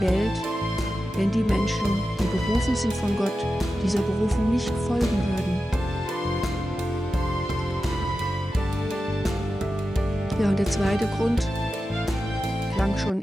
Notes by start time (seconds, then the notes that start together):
Already playing: A3 D4 G4 A4 D5
0.08 A1 A2 E3 C4 E4 A4 C5 A5, kick, ride
0.44 C4 E4 A4 D5 C6, ride
0.62 A1
0.78 A1 C4 E4 A4 D5, kick, snare, clap, ride
1.14 A1 A3 C4 E4 A4 C5, ride
1.49 A1 C4 E4 A4 B4 C6, kick, ride
1.85 A1 C4 E4 A4 D5, floor tom, ride
2.20 A1 C4 E4 A4 D5 B5, kick, snare, clap, ride
2.38 snare, floor tom
2.55 E1 B2 G#3 B3 E4 G#4 B4, kick, crash
2.90 G#5, ride
3.08 ride
3.26 B3 E4 G#4 D5, ride
3.43 E1
3.61 E1 B3 E4 G#4 B4, kick, snare, clap, ride
3.96 E1 B3 E4 G#4 B4, ride
4.31 E1 B3 E4 G#4 B4, kick, ride
4.67 E1 B3 E4 G#4 B4, floor tom, ride
5.02 E1 B3 E4 G#4 D5 G#5, kick, snare, clap, ride
5.20 floor tom
5.37 E1 B3 E4 G#4 D5, ride
5.71 F1 C3 F3 C4 D4 F4 G4 A4 C5 A5, kick, ride
6.08 D4 F4 A4 B4 C6, ride
6.25 F1
6.43 F1 D4 F4 A4 C5, kick, snare, clap, ride
6.78 F1 D4 F4 A4 C5, ride
7.13 F1 D4 F4 A4 C5 C6, kick, ride
7.49 F1 D4 F4 A4 C5, floor tom, ride
7.84 F1 D4 F4 A4 C5 B5, kick, snare, clap, ride
8.02 floor tom
8.19 F#1 D4 F4 A4 C5, ride
8.54 G1 G2 D3 G3 A3 D4 G4 A4 D5 A5, kick, ride
8.72 ride
8.90 D4 G4 A4 D5, ride
9.08 G1
9.25 G1 D4 G4 A4 F5, kick, snare, clap, ride
9.61 G1 D4 G4 A4 E5, floor tom, ride
9.79 ride
9.95 G1 G3 D4 G4 A4 D5, kick, ride
10.32 G1 D4 G4 A4 D5, floor tom, ride
10.66 G1 D4 G4 A4 D5 G5, kick, snare, clap, ride
10.85 snare, floor tom
11.02 G#1 D4 G4 A4 D5, ride
11.37 A1 A2 E3 C4 E4 A4 C5 A5, kick, ride
11.55 ride
11.72 C4 E4 A4 D5, ride
11.90 A1 F5
12.08 A1 C4 E4 A4 C5 G5, kick, snare, clap, ride
12.43 A1 C4 E4 A4 C5, ride
12.62 ride
12.72 B5
12.78 A1 C3 C4 E4 A4 D5 A5, kick, ride